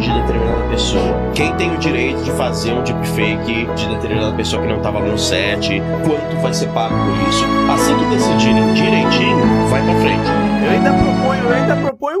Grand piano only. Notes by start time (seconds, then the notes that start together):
Already playing: C#2 A3 E4 F#4 A4 E5 F#5
0.08 B1 G#4 G#5
0.52 D#4 B4
0.94 A3 D#4 F#4 B4 F#5
1.39 E2 F#4 F#5
1.84 E4 B4
2.28 G#3 E4 B4
2.68 F#5
2.75 G#3 E4 B4 E5
3.21 E4 B4
3.68 G#3 E4 B4
4.13 B2
4.55 E4 B4
5.00 G#3 E4 B4
5.44 G#3 E4 B4
5.93 E4 B4
6.43 G#3 E4 B4
6.90 A1 A2
8.20 A3 E4 C#5
9.43 A1 A2
10.67 A3 E4 C#5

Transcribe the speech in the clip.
de determinada pessoa? Quem tem o direito de fazer um deepfake de determinada pessoa que não tava lá no set? Quanto vai ser pago por isso? Assim que decidirem direitinho, vai pra frente. É, Eu ainda proponho, eu ainda proponho